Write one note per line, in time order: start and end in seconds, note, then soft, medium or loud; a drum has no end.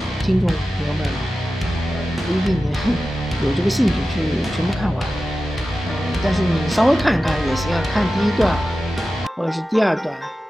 0.00 0.19 B0 loud
0.00 0.20 B1 loud
0.00 9.27 D3 medium
0.00 5.55 F#3 medium
0.00 9.27 B3 medium
0.21 0.47 B0 medium
0.21 0.43 B1 medium
0.21 kick medium
0.49 1.01 F#1 loud
0.49 1.05 F#2 medium
0.49 kick loud
0.49 crash medium
1.05 1.58 B0 loud
1.05 1.61 B1 loud
1.05 kick loud
1.05 crash medium
1.61 2.14 E1 loud
1.61 2.18 E2 loud
1.61 kick loud
1.61 crash medium
2.18 2.45 B0 medium
2.18 2.45 B1 loud
2.18 snare loud
2.18 crash medium
2.46 2.73 B0 medium
2.46 2.69 B1 medium
2.46 kick medium
2.74 3.27 D1 loud
2.74 3.31 D2 loud
2.74 kick loud
2.74 crash medium
3.31 3.84 B0 loud
3.31 3.89 B1 loud
3.31 kick loud
3.31 crash medium
3.88 4.41 E1 medium
3.88 4.44 E2 loud
3.88 kick loud
3.88 crash medium
4.44 4.71 B0 medium
4.44 4.72 B1 loud
4.44 snare loud
4.44 crash medium
4.73 4.99 B0 medium
4.73 4.96 B1 medium
4.73 kick loud
5.01 5.54 D1 loud
5.01 5.57 D2 loud
5.01 kick medium
5.01 crash medium
5.57 6.11 B0 loud
5.57 6.14 B1 loud
5.57 9.27 E3 medium
5.57 kick loud
5.57 crash medium
6.14 6.67 E1 medium
6.14 6.70 E2 loud
6.14 kick loud
6.14 crash medium
6.70 6.98 B0 loud
6.70 6.98 B1 loud
6.70 snare loud
6.70 crash medium
6.99 7.26 B0 medium
6.99 7.22 B1 medium
6.99 kick medium
7.27 7.81 F#1 loud
7.27 7.84 F#2 medium
7.27 kick loud
7.27 crash medium
7.84 8.38 B0 loud
7.84 8.40 B1 loud
7.84 kick loud
7.84 crash medium
8.41 8.94 E1 medium
8.41 8.97 E2 loud
8.41 kick loud
8.41 crash medium
8.98 9.24 B0 loud
8.98 9.26 B1 loud
8.98 snare loud
8.98 crash medium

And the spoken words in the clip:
听众朋友们。呃，不一定能有这个兴趣去全部看完，嗯，但是你稍微看一看也行啊，看第一段或者是第二段，